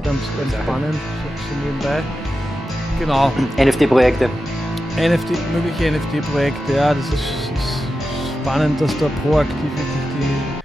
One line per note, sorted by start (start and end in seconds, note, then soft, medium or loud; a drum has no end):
0.04 0.31 A1 medium
0.04 0.48 A2 medium
0.04 0.49 E3 medium
0.04 0.50 A3 medium
0.04 7.08 E4 medium
0.04 0.93 A4 medium
0.04 7.08 C5 medium
0.04 3.55 A5 medium
0.04 10.61 C6 medium
0.04 kick medium
0.04 crash medium
0.49 0.76 A1 medium
0.49 0.92 A2 medium
0.49 0.93 E3 medium
0.49 0.94 A3 medium
0.49 kick medium
0.49 closed hi-hat medium
0.93 1.20 A1 medium
0.93 1.36 A2 medium
0.93 1.37 E3 medium
0.93 1.38 A3 medium
0.93 1.82 E5 medium
0.93 closed hi-hat medium
1.36 1.65 A1 medium
1.36 1.80 A2 medium
1.36 1.80 E3 medium
1.36 1.82 A3 loud
1.36 closed hi-hat medium
1.81 2.09 A1 medium
1.81 2.24 A2 medium
1.81 2.24 E3 medium
1.81 2.26 A3 medium
1.81 snare medium
1.81 closed hi-hat medium
2.25 2.52 G1 medium
2.25 2.68 A2 medium
2.25 2.68 E3 medium
2.25 2.70 A3 medium
2.25 kick medium
2.25 closed hi-hat medium
2.69 2.97 A1 medium
2.69 3.12 A2 medium
2.69 3.13 E3 medium
2.69 3.14 A3 medium
2.69 4.91 E4 medium
2.69 3.14 C5 medium
2.69 closed hi-hat medium
3.13 3.41 A1 medium
3.13 3.56 A2 medium
3.13 3.57 E3 medium
3.13 3.58 A3 medium
3.13 6.64 C4 medium
3.13 3.57 A4 medium
3.13 snare soft
3.13 closed hi-hat medium
3.57 3.85 A1 medium
3.57 4.01 A2 medium
3.57 4.02 E3 medium
3.57 4.03 A3 medium
3.57 4.47 A4 medium
3.57 10.61 G5 medium
3.57 kick medium
3.57 closed hi-hat medium
4.02 4.29 G1 medium
4.02 4.45 A2 medium
4.02 4.46 E3 medium
4.02 4.47 A3 medium
4.02 kick medium
4.02 closed hi-hat medium
4.46 4.74 A1 medium
4.46 4.89 A2 medium
4.46 4.90 E3 medium
4.46 4.92 A3 medium
4.46 5.35 E5 medium
4.46 closed hi-hat medium
4.90 5.18 A1 medium
4.90 5.34 A2 medium
4.90 5.35 E3 loud
4.90 5.36 A3 loud
4.90 closed hi-hat medium
5.34 5.62 A1 medium
5.34 5.78 A2 medium
5.34 5.79 E3 medium
5.34 5.80 A3 medium
5.34 5.79 D5 medium
5.34 snare loud
5.34 closed hi-hat medium
5.78 6.06 A1 medium
5.78 6.22 A2 medium
5.78 6.23 E3 medium
5.78 6.24 A3 medium
5.78 6.66 C5 medium
5.78 kick medium
5.78 closed hi-hat medium
6.23 6.50 A1 medium
6.23 6.65 A2 medium
6.23 6.66 E3 medium
6.23 6.68 A3 medium
6.23 7.12 E4 medium
6.23 closed hi-hat medium
6.67 6.94 A1 medium
6.67 7.09 A2 medium
6.67 7.09 E3 medium
6.67 10.18 A3 medium
6.67 7.12 C4 medium
6.67 7.12 C5 medium
6.67 closed hi-hat medium
7.11 7.38 F1 medium
7.11 7.54 F2 loud
7.11 7.55 C3 medium
7.11 7.57 F3 loud
7.11 10.61 F4 medium
7.11 8.00 A4 medium
7.11 10.61 A4 medium
7.11 kick loud
7.11 closed hi-hat medium
7.56 7.83 F1 medium
7.56 7.99 F2 medium
7.56 8.00 C3 medium
7.56 8.01 F3 medium
7.56 8.00 G3 medium
7.56 kick medium
7.56 closed hi-hat medium
8.00 8.27 F1 medium
8.00 8.43 F2 medium
8.00 8.45 C3 medium
8.00 8.46 F3 medium
8.00 8.88 G3 medium
8.00 8.88 D5 medium
8.00 closed hi-hat medium
8.44 8.71 F1 medium
8.44 8.88 F2 medium
8.44 8.88 C3 medium
8.44 8.89 F3 loud
8.44 9.32 C4 medium
8.44 closed hi-hat medium
8.88 9.15 F1 medium
8.88 9.32 F2 medium
8.88 9.33 C3 medium
8.88 9.33 F3 medium
8.88 10.61 G3 medium
8.88 snare loud
8.88 closed hi-hat medium
9.33 9.60 D2 medium
9.33 9.75 F2 medium
9.33 9.76 C3 medium
9.33 9.77 F3 loud
9.33 10.61 C4 medium
9.33 kick medium
9.33 closed hi-hat medium
9.77 10.04 F1 medium
9.77 10.20 F2 medium
9.77 10.21 C3 medium
9.77 10.22 F3 medium
9.77 10.61 A4 medium
9.77 10.21 C5 medium
9.77 closed hi-hat medium
10.21 10.48 C#2 medium
10.21 10.61 F2 medium
10.21 10.61 C3 medium
10.21 10.61 F3 loud
10.21 10.61 F4 medium
10.21 10.61 A4 medium
10.21 snare soft
10.21 closed hi-hat medium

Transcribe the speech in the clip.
ganz, Coole ganz Sache. spannend, so, so nebenbei. Genau. NFT-Projekte. NFT, mögliche NFT-Projekte, ja, das ist, ist spannend, dass da proaktiv wirklich die